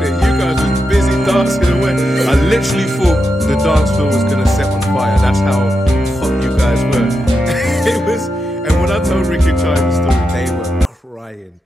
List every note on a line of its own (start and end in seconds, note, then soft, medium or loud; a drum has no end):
0.00 0.13 F2 medium
0.00 0.29 F3 medium
0.00 1.28 C4 medium
0.00 0.57 D#4 medium
0.00 7.99 F6 medium
0.05 shaker soft
0.22 0.34 C3 medium
0.22 1.62 C3 medium
0.22 0.56 G5 medium
0.22 kick loud
0.22 closed hi-hat medium
0.22 shaker medium
0.39 closed hi-hat soft
0.39 shaker soft
0.57 0.69 C2 medium
0.57 1.97 D#4 medium
0.57 mid tom medium
0.57 shaker medium
0.75 closed hi-hat medium
0.75 shaker soft
0.93 1.55 C3 medium
0.93 2.33 G3 medium
0.93 kick medium
0.93 closed hi-hat medium
0.93 shaker soft
1.11 closed hi-hat medium
1.11 shaker soft
1.29 4.10 A#3 medium
1.29 1.62 D5 medium
1.29 shaker medium
1.46 closed hi-hat soft
1.46 shaker soft
1.63 2.95 C3 medium
1.63 3.12 C3 medium
1.63 kick medium
1.63 snare medium
1.63 closed hi-hat medium
1.63 mid tom medium
1.63 shaker medium
1.81 closed hi-hat medium
1.81 shaker soft
1.98 3.11 D#4 medium
1.98 2.32 A#4 medium
1.98 shaker medium
2.15 closed hi-hat soft
2.15 shaker soft
2.33 3.74 G3 medium
2.33 kick loud
2.33 closed hi-hat medium
2.33 shaker medium
2.51 closed hi-hat medium
2.51 shaker soft
2.69 mid tom medium
2.69 shaker medium
2.87 closed hi-hat soft
2.87 shaker soft
3.04 3.17 G2 medium
3.04 4.44 G2 medium
3.04 3.25 C5 medium
3.04 kick loud
3.04 closed hi-hat medium
3.04 shaker medium
3.23 closed hi-hat medium
3.23 shaker soft
3.40 3.52 D2 medium
3.40 4.81 D4 medium
3.40 shaker medium
3.59 closed hi-hat soft
3.59 shaker soft
3.74 4.90 G2 medium
3.74 5.16 G3 medium
3.74 kick loud
3.74 closed hi-hat medium
3.74 mid tom medium
3.74 shaker soft
3.93 closed hi-hat soft
3.93 shaker soft
4.10 6.93 A#3 medium
4.10 shaker medium
4.28 closed hi-hat soft
4.28 shaker soft
4.45 5.94 G2 medium
4.45 4.80 G5 medium
4.45 kick loud
4.45 snare medium
4.45 closed hi-hat soft
4.45 shaker medium
4.58 closed hi-hat soft
4.63 closed hi-hat medium
4.63 shaker soft
4.70 closed hi-hat medium
4.81 5.94 D4 medium
4.81 mid tom medium
4.81 shaker medium
4.99 5.78 G2 medium
4.99 shaker soft
5.16 5.94 G3 medium
5.16 kick medium
5.16 closed hi-hat medium
5.16 shaker medium
5.34 closed hi-hat medium
5.34 shaker soft
5.51 5.85 D5 medium
5.51 shaker medium
5.70 shaker soft
5.87 5.99 C3 medium
5.87 7.35 C3 medium
5.87 kick loud
5.87 closed hi-hat medium
5.87 mid tom medium
5.87 shaker medium
6.05 closed hi-hat medium
6.05 shaker soft
6.22 6.35 C2 medium
6.22 7.36 D#4 medium
6.22 6.56 A#4 medium
6.22 shaker medium
6.41 closed hi-hat soft
6.50 closed hi-hat soft
6.57 7.19 C3 medium
6.57 7.36 G3 medium
6.57 kick medium
6.57 closed hi-hat medium
6.57 closed hi-hat soft
6.57 shaker soft
6.76 closed hi-hat medium
6.76 shaker soft
6.92 7.35 A#3 medium
6.92 mid tom medium
6.92 shaker medium
7.10 closed hi-hat soft
7.10 shaker soft
7.27 7.62 A#2 medium
7.27 8.77 A#2 medium
7.27 7.48 C5 medium
7.27 kick loud
7.27 snare medium
7.27 closed hi-hat medium
7.27 shaker medium
7.46 closed hi-hat medium
7.46 shaker soft
7.63 7.75 F2 medium
7.63 8.77 D4 medium
7.63 shaker soft
7.68 shaker soft
7.73 shaker soft
7.77 shaker medium
7.82 closed hi-hat soft
7.82 shaker medium
7.82 shaker soft
7.86 shaker medium
7.90 shaker medium
7.94 shaker medium
7.99 8.69 F3 medium
8.69 8.82 F2 medium
8.69 10.09 F3 medium
8.69 8.90 C5 medium
8.69 kick loud
8.69 closed hi-hat medium
8.69 mid tom medium
8.69 shaker medium
8.86 closed hi-hat medium
8.86 shaker soft
9.04 9.16 C2 medium
9.04 10.45 D#4 medium
9.04 shaker medium
9.24 shaker soft
9.39 10.54 F2 medium
9.39 9.75 C4 medium
9.39 kick medium
9.39 closed hi-hat medium
9.39 shaker medium
9.58 closed hi-hat medium
9.58 shaker soft
9.75 10.80 C4 medium
9.75 mid tom medium
9.75 shaker medium
9.94 shaker soft
10.09 10.85 F3 medium
10.09 10.43 G5 medium
10.09 kick loud
10.09 snare medium
10.09 closed hi-hat medium
10.09 shaker medium
10.29 closed hi-hat medium
10.29 shaker soft
10.46 10.85 D#4 medium
10.46 shaker medium
10.63 10.85 F2 medium
10.63 closed hi-hat soft
10.63 shaker soft
10.81 10.85 C4 medium
10.81 kick loud
10.81 closed hi-hat medium
10.81 mid tom medium
10.81 shaker medium